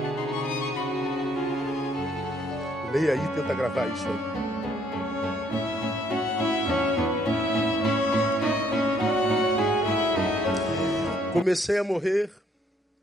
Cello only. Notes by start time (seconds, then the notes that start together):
Already playing: B2
0.18 C3
0.77 C#3
1.97 F#2
3.17 F#2
3.46 F#2
3.76 F#2
4.05 F#2
4.34 C#2
4.64 C#2
4.93 F#2
5.22 F#2
5.52 A2
5.81 A2
6.10 A2
6.39 A2
6.67 E2
6.98 E2
7.26 A2
7.54 A2
7.84 A2
8.13 A2
8.43 A#2
8.72 A#2
9.00 A2
9.29 A2
9.59 G#2
9.87 G#2
10.16 F#2
10.47 F#2
10.77 F#2
11.06 F#2
11.36 B2